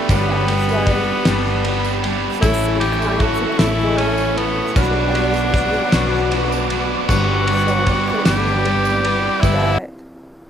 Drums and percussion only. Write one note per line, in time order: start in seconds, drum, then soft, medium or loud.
0.09 kick loud
0.09 ride loud
0.09 tambourine medium
0.48 ride medium
0.48 tambourine soft
0.69 tambourine medium
0.87 kick medium
0.87 ride medium
0.87 tambourine soft
1.25 snare loud
1.25 ride loud
1.25 tambourine medium
1.47 tambourine soft
1.65 ride medium
1.84 tambourine medium
2.04 ride medium
2.43 kick loud
2.43 ride loud
2.43 tambourine medium
2.81 ride medium
2.81 tambourine soft
3.02 tambourine medium
3.20 kick medium
3.20 ride medium
3.20 tambourine soft
3.59 snare loud
3.59 ride medium
3.59 tambourine medium
3.79 tambourine soft
3.98 ride medium
4.18 tambourine medium
4.38 ride medium
4.76 kick loud
4.76 ride medium
4.76 tambourine medium
5.15 ride medium
5.34 tambourine medium
5.54 kick medium
5.54 ride medium
5.54 tambourine soft
5.74 tambourine soft
5.92 snare loud
5.92 ride medium
5.92 tambourine medium
6.32 ride medium
6.52 tambourine medium
6.70 ride medium
7.09 kick loud
7.09 crash loud
7.09 tambourine medium
7.48 ride medium
7.48 tambourine soft
7.68 tambourine medium
7.87 kick medium
7.87 ride medium
7.87 tambourine soft
8.25 snare loud
8.25 ride loud
8.25 tambourine medium
8.47 tambourine soft
8.65 ride medium
8.85 tambourine medium
9.05 ride medium
9.43 kick loud
9.43 ride medium
9.43 tambourine medium